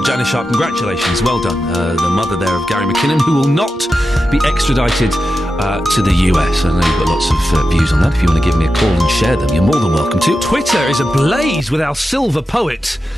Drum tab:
HH |x-x-x-x-x-x-x-x-|x-x-x-x-x-x-x-xx|x-x-x-x-x-x-x-x-|x-x-x-x-x-x-x-x-|
CP |--------x-------|--------x-------|--------x-------|--------x-------|
BD |----------------|----------------|o-o-------------|--o---------o---|

HH |x-x-x-x-x-x-x-x-|x-x-x-x-x-x-x-xx|
CP |--------x-------|--------x-------|
BD |o-o-------------|----------------|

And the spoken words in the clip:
Janis Sharp, congratulations, well done. Uh, the mother there of Gary McKinnon, who will not be extradited uh, to the US. I know you've got lots of uh, views on that. If you want to give me a call and share them, you're more than welcome to. Twitter is ablaze with our silver poet